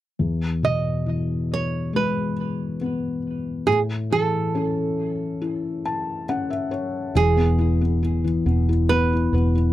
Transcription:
0.19 E2
0.63 B2 D#5
1.06 E3
1.54 C#5
1.93 G#3 B4
2.81 B3
3.67 A2 G#4
4.11 E3 A4
4.55 C#4
5.42 E4
5.72 G#4
5.86 A5
6.29 C#4 F#5
6.50 E5
6.71 C#5
7.15 E1 E3 G#4
7.37 B3
7.58 E4
7.81 B3
8.03 E4
8.24 E3
8.46 E1 B3
8.69 E4
8.89 B3 B4
9.13 E4
9.33 E1 B3
9.55 E4

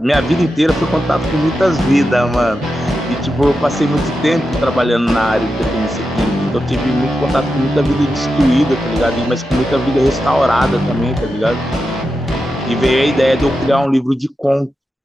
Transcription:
0.14 E1 E2 B2 E3, kick, crash
0.42 muted distorted electric guitar stroke, muted picked electric bass stroke
0.69 B1 B2 F#3 B3, kick, snare, crash
1.23 A1 A2 E3 A3, kick, crash
1.52 E1 E2 B2 E3
1.79 G1 G2 D3 G3, kick, snare, crash
2.08 E1 E2 B2
2.33 kick, crash
2.62 E1 E2 B2 E3
2.88 A1 A2 E3 A3, kick, snare, crash
3.18 E1 E2 B2
3.42 E1 E2 B2, kick, crash
3.46 E3
3.71 G1 G2 D3 G3
3.97 E1 E2 B2 E3, kick, snare, crash
4.53 E1 E2 B2 E3, kick, crash
4.82 muted picked electric bass stroke, muted distorted electric guitar stroke
5.07 B1 B2 F#3, kick, snare, crash
5.11 B3
5.62 A1 A2 E3 A3, kick, crash
5.92 E1 E2 B2 E3
6.18 G1 G2 D3 G3, kick, snare, crash
6.48 E1 E2 B2
6.73 D2 D3, kick, crash
6.78 A3 D4
7.29 kick, snare, crash
7.85 G1 G2 D3 G3, kick, crash
8.13 D2 D3 A3 D4
8.40 E1 E2 B2 E3, kick, snare, crash
8.69 A1 A2 E3 A3
8.96 E1 E2 B2 E3, kick, crash
9.23 muted distorted electric guitar stroke, muted picked electric bass stroke
9.51 B1 B2 F#3 B3, kick, snare, crash
10.06 A1 A2 E3 A3, kick, crash
10.34 E1 E2 B2 E3
10.60 G1 G2 D3 G3, kick, snare, crash
10.90 E1 E2 B2
11.16 kick, crash
11.45 E1 E2 B2 E3
11.73 A1 A2 E3 A3, kick, snare, crash
12.01 E1 E2 B2
12.28 E1 E2 B2, kick, crash
12.32 E3
12.56 G1 G2 D3 G3
12.84 E1 E2 B2 E3, kick, snare, crash
13.38 E1 E2 B2 E3, kick, crash
13.67 muted distorted electric guitar stroke, muted picked electric bass stroke

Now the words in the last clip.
Minha vida inteira foi contato com muitas vidas, mano. E tipo, eu passei muito tempo trabalhando na área de dependência química, então eu tive muito contato com muita vida destruída, tá ligado? Mas com muita vida restaurada também, tá ligado? E veio a ideia de eu criar um livro de conto,